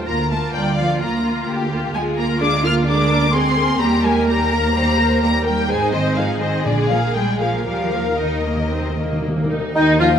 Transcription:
0.07 D2 A#3 F4 A#4 A#5
0.31 A3 A#3 F4 A5
0.54 D2 G3 D5 G5
0.78 F3 A#3 F4 F5
1.01 D2 A#3 F4 A#5
1.26 A#3 F4
1.48 D2 G4
1.72 A#3 F4
1.94 D2 G#3 F4 G#4 G#5
2.18 A#3 A#4 A#5
2.41 G#3 D4 G#4 D6
2.65 A#3 F4 A#4 F6
2.88 G#3 D4 G#4 A#4 D6
3.11 A#3 A#4
3.34 G#3 C4 G#4 C6
3.58 A#3 A#4
3.81 D#2 G3 A#3 G4 A#5
4.05 G#3 A#3 A#4 G#5
4.28 G3 A#3 G4 A#4 A#5
4.52 A#3 A#4
4.75 G3 G4 C5
4.99 A#3 A#4
5.23 G3 A#3 G4 A#4 A#5
5.46 G3 A#3 A#4 G5
5.69 G#1 G#3 D#4 G#4 C5 G#5
5.92 D#3 C4 C5 D#5
6.16 F3 D#4 G#4 F5
6.41 D#3 C4 C5 D#5
6.65 A#1 A#2 D3 G#3 G#4 D5
6.89 F3 A#3 A#4 F5
7.14 G3 G#3 G#4 G5
7.40 F3 A#3 A#4 F5
7.66 D#2 D#3 F3 G3 G4 A#4 F5
7.76 D#3
7.84 D#3
7.92 D#3 A#3 A#4
8.00 D#3
8.08 D#3
8.19 D#3 D#4 D#5
8.24 D#3
8.33 D#3
8.40 D#3
8.46 D#3 A#3
8.56 D#3
8.64 D#3
8.72 D#3 C4
8.81 D#3
8.89 D#3
8.97 D#3 A#3
9.05 D#3
9.13 D#3
9.21 D#3
9.28 D#3
9.36 D#3
9.44 D#3
9.50 D#3 D#4
9.60 D#3
9.75 D#2 D#3 D#4 D#5 G5
9.99 F3 F4 F5

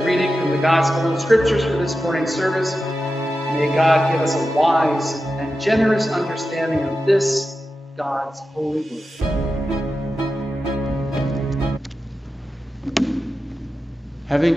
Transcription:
Already playing: C#3 C#4 E4 D#5 G#5
0.00 C#3
0.46 C#3
0.92 C#3
1.38 C#2 C#3 E4 E5 A5
1.86 C#4
2.34 C#3
2.80 C#3
3.28 C#3
3.77 C#3
4.24 C#3
4.74 C#3
5.23 C#2 C#3 E4 E5 A5, reverse cymbal
5.74 C#4
6.25 C#3
6.74 C#3
9.21 C#2 C#3 E3 E4 D#5 G#5, taiko, impact
9.69 C#3 E4 D#5 G#5
10.16 C#2 C#3 E4 D#5 G#5
10.64 C#3 E4 D#5 G#5
10.88 taiko
11.11 C#2 C#3 E3 C#4 E4 D#5 G#5
11.60 C#3 E4 D#5 G#5, taiko

